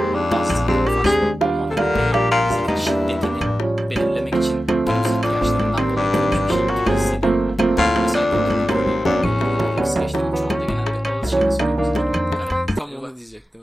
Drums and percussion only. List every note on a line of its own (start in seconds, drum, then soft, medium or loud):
0.13 high conga soft
0.31 high bongo medium
0.31 high conga loud
0.31 high timbale medium
0.50 high bongo soft
0.50 high conga soft
0.50 low conga medium
0.50 high timbale medium
0.50 claves medium
0.68 high bongo medium
0.68 high conga soft
0.68 low conga medium
0.86 high bongo soft
0.86 high conga soft
0.86 high timbale medium
1.04 high bongo soft
1.04 low bongo medium
1.04 high conga medium
1.04 high timbale medium
1.04 claves medium
1.23 high bongo soft
1.23 high conga medium
1.41 high bongo medium
1.41 high conga soft
1.59 high conga soft
1.77 high bongo medium
1.77 high conga loud
1.77 high timbale medium
1.77 claves medium
1.95 high bongo soft
1.95 high conga medium
2.14 high bongo medium
2.14 high conga soft
2.14 high timbale medium
2.32 high conga soft
2.32 high timbale medium
2.32 claves medium
2.50 high bongo soft
2.50 low bongo medium
2.50 high conga soft
2.68 high bongo soft
2.68 high conga medium
2.68 high timbale medium
2.87 high bongo medium
2.87 high conga soft
2.87 high timbale medium
2.87 claves medium
3.05 high conga soft
3.23 high bongo medium
3.23 high conga loud
3.23 high timbale medium
3.41 high bongo soft
3.41 high conga soft
3.41 low conga medium
3.41 high timbale medium
3.41 claves medium
3.59 high bongo medium
3.59 high conga soft
3.77 high bongo soft
3.77 high conga soft
3.77 high timbale medium
3.96 high bongo soft
3.96 low bongo medium
3.96 high conga medium
3.96 high timbale medium
3.96 claves medium
4.14 high bongo soft
4.32 high bongo medium
4.32 high conga soft
4.51 high conga soft
4.69 high bongo medium
4.69 high conga loud
4.69 high timbale medium
4.69 claves medium
4.87 high bongo soft
4.87 high conga medium
5.05 high bongo medium
5.05 high conga soft
5.05 high timbale medium
5.23 high bongo soft
5.23 high conga soft
5.23 high timbale medium
5.23 claves medium
5.41 high bongo soft
5.41 low bongo medium
5.41 high conga soft
5.59 high bongo soft
5.59 high conga medium
5.59 high timbale medium
5.78 high bongo medium
5.78 high conga soft
5.78 high timbale medium
5.78 claves medium
5.96 high conga soft
6.14 high bongo medium
6.14 high conga loud
6.14 high timbale medium
6.32 high bongo soft
6.32 high conga soft
6.32 low conga medium
6.32 high timbale medium
6.32 claves medium
6.50 high bongo medium
6.50 high conga soft
6.50 low conga medium
6.68 high bongo soft
6.68 high conga soft
6.68 high timbale medium
6.86 high bongo soft
6.86 low bongo medium
6.86 high conga medium
6.86 high timbale medium
6.86 low timbale medium
6.86 claves medium
7.04 high bongo soft
7.04 high conga medium
7.22 high bongo medium
7.22 high conga soft
7.41 high conga soft
7.59 high bongo medium
7.59 high conga loud
7.59 high timbale medium
7.59 claves medium
7.77 high bongo soft
7.77 high conga loud
7.95 high bongo medium
7.95 high conga soft
7.95 high timbale medium
8.14 high bongo soft
8.14 high conga soft
8.14 high timbale medium
8.14 claves medium
8.32 high bongo soft
8.32 low bongo medium
8.32 high conga soft
8.32 low timbale medium
8.50 high bongo soft
8.50 high conga medium
8.50 high timbale medium
8.69 high bongo medium
8.69 high conga medium
8.69 high timbale loud
8.69 claves medium
8.87 high conga medium
9.05 high bongo medium
9.05 low conga medium
9.05 high timbale medium
9.23 high bongo soft
9.23 low conga medium
9.23 claves medium
9.41 high bongo medium
9.59 high bongo soft
9.59 low conga medium
9.59 low timbale medium
9.78 high bongo soft
9.78 low bongo medium
9.78 low timbale medium
9.78 claves medium
9.96 high bongo soft
9.96 low conga medium
9.96 low timbale loud
10.14 high bongo medium
10.14 high conga soft
10.32 high conga soft
10.50 high bongo medium
10.50 high conga loud
10.50 high timbale medium
10.50 claves medium
10.68 high bongo soft
10.68 high conga medium
10.86 high bongo medium
10.86 high conga soft
10.86 high timbale medium
11.04 high bongo soft
11.04 high conga soft
11.04 high timbale medium
11.04 claves medium
11.23 high bongo soft
11.23 low bongo medium
11.23 high conga soft
11.23 low timbale medium
11.41 high bongo soft
11.41 high conga medium
11.41 high timbale medium
11.59 high bongo medium
11.59 high conga soft
11.59 high timbale medium
11.59 claves medium
11.77 high conga soft
11.95 high bongo medium
11.95 high conga loud
11.95 high timbale medium
12.14 high bongo soft
12.14 high conga soft
12.14 low conga medium
12.14 high timbale medium
12.14 claves medium
12.32 high bongo medium
12.32 high conga soft
12.32 low conga medium
12.50 high bongo soft
12.50 high conga soft
12.50 high timbale medium
12.68 high bongo soft
12.68 low bongo medium
12.68 high conga medium
12.68 high timbale medium
12.68 claves medium